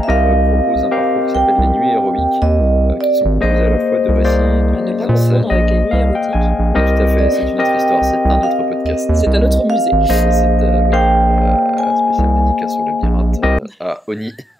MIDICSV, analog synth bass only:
0, 0, Header, 1, 2, 480
1, 0, Start_track
1, 0, Tempo, 833333
1, 49, Time_signature, 4, 2, 24, 8
1, 7826, End_track
2, 0, Start_track
2, 0, Title_t, "Analog synth bass"
2, 0, Program_c, 0, 38
2, 49, Note_on_c, 0, 36, 109
2, 347, Note_off_c, 0, 36, 0
2, 431, Note_on_c, 0, 36, 49
2, 470, Note_off_c, 0, 36, 0
2, 774, Note_on_c, 0, 36, 45
2, 828, Note_off_c, 0, 36, 0
2, 910, Note_on_c, 0, 36, 83
2, 988, Note_off_c, 0, 36, 0
2, 1253, Note_on_c, 0, 39, 44
2, 1307, Note_off_c, 0, 39, 0
2, 1392, Note_on_c, 0, 39, 86
2, 1492, Note_on_c, 0, 36, 88
2, 1501, Note_off_c, 0, 39, 0
2, 1679, Note_off_c, 0, 36, 0
2, 1870, Note_on_c, 0, 32, 84
2, 1948, Note_off_c, 0, 32, 0
2, 1975, Note_on_c, 0, 34, 99
2, 2160, Note_off_c, 0, 34, 0
2, 2351, Note_on_c, 0, 36, 90
2, 2726, Note_off_c, 0, 36, 0
2, 2930, Note_on_c, 0, 46, 97
2, 3117, Note_off_c, 0, 46, 0
2, 3172, Note_on_c, 0, 34, 86
2, 3358, Note_off_c, 0, 34, 0
2, 3412, Note_on_c, 0, 36, 89
2, 3519, Note_off_c, 0, 36, 0
2, 3653, Note_on_c, 0, 34, 90
2, 3760, Note_off_c, 0, 34, 0
2, 3794, Note_on_c, 0, 34, 82
2, 3870, Note_off_c, 0, 34, 0
2, 3893, Note_on_c, 0, 36, 96
2, 4189, Note_off_c, 0, 36, 0
2, 4272, Note_on_c, 0, 36, 48
2, 4311, Note_off_c, 0, 36, 0
2, 4612, Note_on_c, 0, 36, 46
2, 4667, Note_off_c, 0, 36, 0
2, 4750, Note_on_c, 0, 36, 92
2, 4828, Note_off_c, 0, 36, 0
2, 5094, Note_on_c, 0, 39, 42
2, 5148, Note_off_c, 0, 39, 0
2, 5234, Note_on_c, 0, 39, 84
2, 5311, Note_off_c, 0, 39, 0
2, 5334, Note_on_c, 0, 36, 92
2, 5520, Note_off_c, 0, 36, 0
2, 5714, Note_on_c, 0, 32, 90
2, 5791, Note_off_c, 0, 32, 0
2, 5814, Note_on_c, 0, 34, 95
2, 6649, Note_off_c, 0, 34, 0
2, 7017, Note_on_c, 0, 36, 84
2, 7203, Note_off_c, 0, 36, 0
2, 7502, Note_on_c, 0, 34, 88
2, 7687, Note_off_c, 0, 34, 0
2, 7737, Note_on_c, 0, 36, 104
2, 7826, Note_off_c, 0, 36, 0
2, 7826, End_track
0, 0, End_of_file